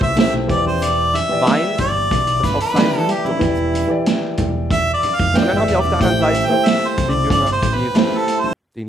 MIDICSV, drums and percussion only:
0, 0, Header, 1, 2, 480
1, 0, Start_track
1, 0, Tempo, 648649
1, 606, Time_signature, 4, 2, 24, 8
1, 6313, End_track
2, 0, Start_track
2, 0, Title_t, "Drums"
2, 7, Note_on_c, 9, 36, 89
2, 81, Note_off_c, 9, 36, 0
2, 119, Note_on_c, 9, 63, 83
2, 123, Note_on_c, 9, 42, 65
2, 137, Note_on_c, 9, 38, 102
2, 193, Note_off_c, 9, 63, 0
2, 197, Note_off_c, 9, 42, 0
2, 211, Note_off_c, 9, 38, 0
2, 366, Note_on_c, 9, 36, 99
2, 366, Note_on_c, 9, 42, 65
2, 440, Note_off_c, 9, 36, 0
2, 440, Note_off_c, 9, 42, 0
2, 483, Note_on_c, 9, 63, 65
2, 557, Note_off_c, 9, 63, 0
2, 603, Note_on_c, 9, 62, 30
2, 606, Note_on_c, 9, 42, 82
2, 677, Note_off_c, 9, 62, 0
2, 680, Note_off_c, 9, 42, 0
2, 841, Note_on_c, 9, 62, 51
2, 853, Note_on_c, 9, 42, 71
2, 915, Note_off_c, 9, 62, 0
2, 927, Note_off_c, 9, 42, 0
2, 1085, Note_on_c, 9, 63, 64
2, 1087, Note_on_c, 9, 42, 83
2, 1092, Note_on_c, 9, 38, 99
2, 1159, Note_off_c, 9, 63, 0
2, 1161, Note_off_c, 9, 42, 0
2, 1166, Note_off_c, 9, 38, 0
2, 1318, Note_on_c, 9, 42, 70
2, 1323, Note_on_c, 9, 36, 87
2, 1392, Note_off_c, 9, 42, 0
2, 1397, Note_off_c, 9, 36, 0
2, 1563, Note_on_c, 9, 62, 45
2, 1564, Note_on_c, 9, 36, 88
2, 1571, Note_on_c, 9, 42, 77
2, 1637, Note_off_c, 9, 62, 0
2, 1638, Note_off_c, 9, 36, 0
2, 1645, Note_off_c, 9, 42, 0
2, 1680, Note_on_c, 9, 42, 52
2, 1754, Note_off_c, 9, 42, 0
2, 1802, Note_on_c, 9, 36, 73
2, 1803, Note_on_c, 9, 62, 48
2, 1805, Note_on_c, 9, 42, 64
2, 1813, Note_on_c, 9, 38, 32
2, 1876, Note_off_c, 9, 36, 0
2, 1877, Note_off_c, 9, 62, 0
2, 1879, Note_off_c, 9, 42, 0
2, 1887, Note_off_c, 9, 38, 0
2, 1926, Note_on_c, 9, 42, 53
2, 2000, Note_off_c, 9, 42, 0
2, 2038, Note_on_c, 9, 63, 76
2, 2043, Note_on_c, 9, 42, 66
2, 2058, Note_on_c, 9, 38, 105
2, 2112, Note_off_c, 9, 63, 0
2, 2117, Note_off_c, 9, 42, 0
2, 2132, Note_off_c, 9, 38, 0
2, 2284, Note_on_c, 9, 42, 71
2, 2358, Note_off_c, 9, 42, 0
2, 2404, Note_on_c, 9, 63, 67
2, 2478, Note_off_c, 9, 63, 0
2, 2525, Note_on_c, 9, 36, 107
2, 2525, Note_on_c, 9, 42, 81
2, 2525, Note_on_c, 9, 62, 31
2, 2599, Note_off_c, 9, 36, 0
2, 2599, Note_off_c, 9, 42, 0
2, 2599, Note_off_c, 9, 62, 0
2, 2765, Note_on_c, 9, 62, 45
2, 2774, Note_on_c, 9, 42, 68
2, 2839, Note_off_c, 9, 62, 0
2, 2848, Note_off_c, 9, 42, 0
2, 3006, Note_on_c, 9, 42, 86
2, 3011, Note_on_c, 9, 38, 100
2, 3011, Note_on_c, 9, 63, 63
2, 3080, Note_off_c, 9, 42, 0
2, 3085, Note_off_c, 9, 38, 0
2, 3085, Note_off_c, 9, 63, 0
2, 3237, Note_on_c, 9, 42, 67
2, 3243, Note_on_c, 9, 36, 84
2, 3250, Note_on_c, 9, 64, 62
2, 3311, Note_off_c, 9, 42, 0
2, 3317, Note_off_c, 9, 36, 0
2, 3324, Note_off_c, 9, 64, 0
2, 3482, Note_on_c, 9, 36, 92
2, 3485, Note_on_c, 9, 42, 71
2, 3490, Note_on_c, 9, 62, 50
2, 3556, Note_off_c, 9, 36, 0
2, 3559, Note_off_c, 9, 42, 0
2, 3564, Note_off_c, 9, 62, 0
2, 3722, Note_on_c, 9, 42, 61
2, 3732, Note_on_c, 9, 62, 43
2, 3796, Note_off_c, 9, 42, 0
2, 3806, Note_off_c, 9, 62, 0
2, 3845, Note_on_c, 9, 36, 90
2, 3919, Note_off_c, 9, 36, 0
2, 3960, Note_on_c, 9, 42, 71
2, 3966, Note_on_c, 9, 63, 78
2, 3974, Note_on_c, 9, 38, 107
2, 4034, Note_off_c, 9, 42, 0
2, 4040, Note_off_c, 9, 63, 0
2, 4048, Note_off_c, 9, 38, 0
2, 4203, Note_on_c, 9, 42, 73
2, 4277, Note_off_c, 9, 42, 0
2, 4328, Note_on_c, 9, 63, 73
2, 4402, Note_off_c, 9, 63, 0
2, 4445, Note_on_c, 9, 36, 97
2, 4445, Note_on_c, 9, 42, 81
2, 4519, Note_off_c, 9, 36, 0
2, 4519, Note_off_c, 9, 42, 0
2, 4686, Note_on_c, 9, 62, 50
2, 4694, Note_on_c, 9, 42, 67
2, 4760, Note_off_c, 9, 62, 0
2, 4768, Note_off_c, 9, 42, 0
2, 4927, Note_on_c, 9, 42, 86
2, 4929, Note_on_c, 9, 63, 61
2, 4933, Note_on_c, 9, 38, 107
2, 5001, Note_off_c, 9, 42, 0
2, 5003, Note_off_c, 9, 63, 0
2, 5007, Note_off_c, 9, 38, 0
2, 5161, Note_on_c, 9, 42, 66
2, 5164, Note_on_c, 9, 36, 82
2, 5235, Note_off_c, 9, 42, 0
2, 5238, Note_off_c, 9, 36, 0
2, 5405, Note_on_c, 9, 36, 88
2, 5409, Note_on_c, 9, 62, 51
2, 5411, Note_on_c, 9, 42, 68
2, 5479, Note_off_c, 9, 36, 0
2, 5483, Note_off_c, 9, 62, 0
2, 5485, Note_off_c, 9, 42, 0
2, 5523, Note_on_c, 9, 42, 49
2, 5597, Note_off_c, 9, 42, 0
2, 5643, Note_on_c, 9, 36, 82
2, 5645, Note_on_c, 9, 42, 68
2, 5650, Note_on_c, 9, 62, 47
2, 5717, Note_off_c, 9, 36, 0
2, 5719, Note_off_c, 9, 42, 0
2, 5724, Note_off_c, 9, 62, 0
2, 5882, Note_on_c, 9, 42, 64
2, 5884, Note_on_c, 9, 63, 85
2, 5896, Note_on_c, 9, 38, 111
2, 5956, Note_off_c, 9, 42, 0
2, 5958, Note_off_c, 9, 63, 0
2, 5970, Note_off_c, 9, 38, 0
2, 6125, Note_on_c, 9, 42, 74
2, 6199, Note_off_c, 9, 42, 0
2, 6246, Note_on_c, 9, 63, 65
2, 6313, Note_off_c, 9, 63, 0
2, 6313, End_track
0, 0, End_of_file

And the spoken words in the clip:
uns am Kreuz. Wein, das auf sein Blut deutet. Und dann haben wir auf der anderen Seite den Jünger Jesu, den